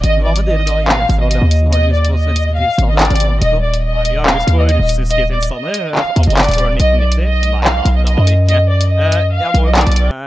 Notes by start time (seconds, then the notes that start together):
0.04 G#1 D#5, closed hi-hat
0.25 D5
0.36 closed hi-hat
0.46 D#5
0.67 closed hi-hat
0.88 F5, clap
1.09 G#1, closed hi-hat
1.20 D#5
1.30 D#5, closed hi-hat
1.42 D#2
1.51 closed hi-hat
1.72 D#5, closed hi-hat
1.94 D5
2.05 closed hi-hat
2.15 D#5
2.36 closed hi-hat
2.57 F5
2.78 G#1, closed hi-hat
2.89 D#5
2.99 D5, clap, closed hi-hat
3.05 closed hi-hat
3.10 G#1, closed hi-hat
3.15 closed hi-hat
3.20 closed hi-hat
3.42 D#1 D#5, closed hi-hat
3.63 D5
3.74 closed hi-hat
3.84 D#5
4.05 closed hi-hat
4.26 F5, clap
4.47 D#2, closed hi-hat
4.58 D#5
4.68 D#5, closed hi-hat
4.79 D#1
4.89 closed hi-hat
5.10 D#5, closed hi-hat
5.32 D5
5.43 closed hi-hat
5.53 D#5
5.74 closed hi-hat
5.95 F5, clap
6.16 D#2, closed hi-hat
6.23 closed hi-hat
6.27 F#1 D#5, closed hi-hat
6.37 D5, clap, closed hi-hat
6.43 closed hi-hat
6.49 D#1, closed hi-hat
6.51 closed hi-hat
6.53 closed hi-hat
6.58 closed hi-hat
6.80 B1 D#5, closed hi-hat
7.01 D5
7.12 closed hi-hat
7.22 D#5
7.43 closed hi-hat
7.64 F5, clap
7.85 B1, closed hi-hat
7.96 D#5
8.07 D#5, closed hi-hat
8.18 F#2
8.27 closed hi-hat
8.49 D#5, closed hi-hat
8.70 D5
8.81 closed hi-hat
8.91 D#5
9.12 closed hi-hat
9.33 F5
9.54 B1, closed hi-hat
9.65 D#5
9.75 D5, clap, closed hi-hat
9.81 closed hi-hat
9.87 B1, closed hi-hat
9.92 closed hi-hat
9.96 closed hi-hat